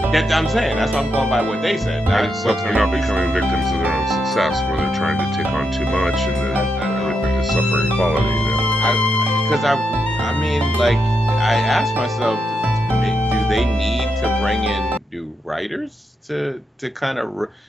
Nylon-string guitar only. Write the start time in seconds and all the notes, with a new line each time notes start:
Already playing: E3
0.04 A2
0.47 C5
0.72 A3 G4
1.15 C5
1.40 E3 G4
2.06 A3
2.74 C3
3.17 C5
3.41 G3 E4
3.62 G4
3.84 C5
4.09 G3 E4
4.31 G4
4.78 G3
5.45 C3
5.89 C5
6.13 G3 E4
6.35 G4
6.57 C5
6.82 G3 G4
7.50 G3
8.17 A2
8.59 A4
8.72 C5
8.86 A3 G4
9.28 C5
9.53 E3 G4
10.19 A3
10.87 A2
11.30 C5
11.56 A3 G4
11.99 C5
12.24 E3 G4
12.90 A3
13.58 C3
14.01 C5
14.27 G3 G4
14.69 C5
14.94 G3 G4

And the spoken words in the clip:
that. I'm saying that's why I'm going by what they said. Not I just hope they're they- not becoming victims of their own success, where they're trying to take on too much, and then I- I everything is suffering quality. You know. I because I I mean like I asked myself, do they need to bring in new writers to to kind of